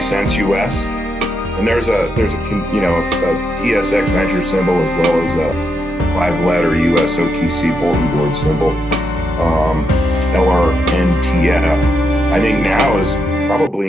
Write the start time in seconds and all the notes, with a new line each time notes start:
Already playing: D#1 D#3 G3 A#3 C4 D#4 G4 A#4 D#5 G5 D#6
0.02 D#4
0.25 D#3 G3 A#3 D#4 A#4 C5, kick
0.50 D#4
0.73 G4, kick
0.98 A#4
1.20 G3 A#3 D#4 G4 A#4, snare
1.45 A#4, floor tom
1.69 F1 G4, floor tom
1.93 D#4
2.16 D#1 D#3 G3 A#3 C4 D#4 C5 G5, kick, floor tom
2.40 C4
2.64 C4 G4
2.88 C5, floor tom
3.12 D#1 G3 C4 G4 C5, snare
3.36 C5
3.59 D4 G4
3.83 C4
4.07 D#1 D#3 G3 C4 C5 A5, kick
4.31 C4
4.55 C4 G4
4.79 C5
5.03 D#3 G3 C4 G4 C5, snare
5.27 C5, floor tom
5.52 D#1 D4 G4, floor tom
5.76 C4
5.99 D1 D3 F#3 A3 D4 A4 D5 F#5 D6, kick, floor tom
6.24 D4
6.48 F#4
6.72 A4, floor tom
6.96 D1 F#3 A3 D4 A4, snare
7.21 A4
7.45 F#4, floor tom
7.69 D4
7.93 D3 F#3 A3 D4 A4 C6, kick
8.18 D4
8.42 A1 F#4, kick
8.67 A4
8.91 F#3 A3 D4 F#4, snare
9.16 A4, floor tom
9.41 A#1 F#4, floor tom
9.65 D4
9.89 C2 C3 G3 C4 D4 D#4 C5 D5 G5 D6, kick, floor tom, crash
10.14 D#4
10.38 D5
10.62 D#4, floor tom
10.86 C2 G3 C4 D4 D#4 G4 C5, snare
11.11 D#4
11.34 D#3 G3 C4 D4 G4 C5
11.82 C3 D#3 G3 C4 D4 C5, kick
12.30 G1 D5
12.78 D#3 G3 C4 D4 G4 C5, snare
13.02 D#4, floor tom
13.26 D4 G4, floor tom
13.51 D#4